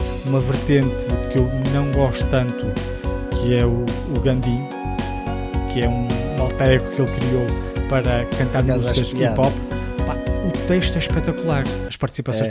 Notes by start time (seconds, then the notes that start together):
0.00 F#1 F#3 B3 C#4 F#4 B4
0.13 closed hi-hat
0.26 B3 C#4 F#4 B4, closed hi-hat
0.40 F#1
0.54 F#1 B3 C#4 F#4 B4, snare, closed hi-hat
0.81 F#1 B3 C#4 F#4 B4, closed hi-hat
1.09 F#1 B3 C#4 F#4 B4 D#5, kick, closed hi-hat
1.24 closed hi-hat
1.37 F#1 F#3 B3 C#4 F#4 B4, kick, closed hi-hat
1.65 F#1 B3 C#4 F#4 B4 C#5, snare, closed hi-hat
1.93 F#1 F#3 B3 C#4 F#4 B4, kick, closed hi-hat
2.20 F#1 F#3 B3 C#4 F#4 B4, kick, closed hi-hat
2.35 closed hi-hat
2.48 B3 C#4 F#4 B4, closed hi-hat
2.62 F#1
2.76 F#1 B3 C#4 F#4 B4, snare, closed hi-hat
3.04 F#1 B3 C#4 F#4 B4, kick, closed hi-hat
3.31 F#1 B3 C#4 F#4 B4, kick, closed hi-hat
3.46 closed hi-hat
3.59 F#1 F#3 B3 C#4 F#4 B4, kick, closed hi-hat
3.87 F#1 B3 C#4 F#4 B4, snare, closed hi-hat
4.15 F#1 F#3 A#3 C#4 F#4 A#4, kick, closed hi-hat
4.43 F#3 F#5, closed hi-hat
4.57 closed hi-hat
4.70 A#3 C#4 F#4 A#4 G#5, closed hi-hat
4.85 F#1
4.98 F#1 A#3 C#4 F#4 A#4 G#5, snare, closed hi-hat
5.26 F#1 A#3 C#4 F#4 C#5 F#5, closed hi-hat
5.54 F#1 A#3 C#4 F#4 A#4, kick, closed hi-hat
5.68 closed hi-hat
5.81 F#1 F#3 A#3 C#4 F#4 A#4 F#5, kick, closed hi-hat
6.09 F#1 A#3 C#4 F#4 A#4 D#5, snare, closed hi-hat
6.37 F#1 F#3 A#3 C#4 F#4 A#4 C#5, kick, closed hi-hat
6.65 F#1 F#3 A#3 C#4 F#4 A#4, kick, closed hi-hat
6.80 closed hi-hat
6.93 G#3 A#3 C#4 F#4 A#4, closed hi-hat
7.07 F#1 A#3 C#5
7.21 F#1 A#3 C#4 F#4 A#4, snare, closed hi-hat
7.48 F#1 A#3 C#4 F#4 A#4, kick, closed hi-hat
7.76 F#1 A#3 C#4 F#4 A#4, kick, closed hi-hat
7.90 closed hi-hat
8.04 F#1 F#3 A#3 C#4 F#4 A#4 C#5, kick, closed hi-hat
8.31 F#1 A#3 C#4 F#4 C#5, snare, closed hi-hat
8.45 B4
8.59 F#1 F#3 A#3 C#4 F#4 A#4, kick, closed hi-hat
8.87 F#1 F#3 B3 C#4 F#4 B4, kick, closed hi-hat
9.02 closed hi-hat
9.15 B3 C#4 F#4 B4, closed hi-hat
9.29 F#1
9.43 F#1 B3 C#4 F#4 B4, snare, closed hi-hat
9.70 F#1 B3 C#4 F#4 B4, closed hi-hat
9.98 F#1 B3 C#4 F#4 B4 D#5, kick, closed hi-hat
10.13 closed hi-hat
10.26 F#1 F#3 B3 C#4 F#4 B4, kick, closed hi-hat
10.53 F#1 B3 C#4 F#4 B4 C#5, snare, closed hi-hat
10.81 F#1 F#3 B3 C#4 F#4 B4, kick, closed hi-hat
11.09 F#1 F#3 B3 C#4 F#4 B4, kick, closed hi-hat
11.24 closed hi-hat
11.37 B3 C#4 F#4 B4, closed hi-hat
11.51 F#1
11.65 F#1 B3 C#4 F#4 B4, snare, closed hi-hat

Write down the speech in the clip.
uma vertente que eu não gosto tanto, que é o, o Gandim que é um, um alter ego que ele criou para cantar músicas hip hop. o texto é espetacular. As participações é.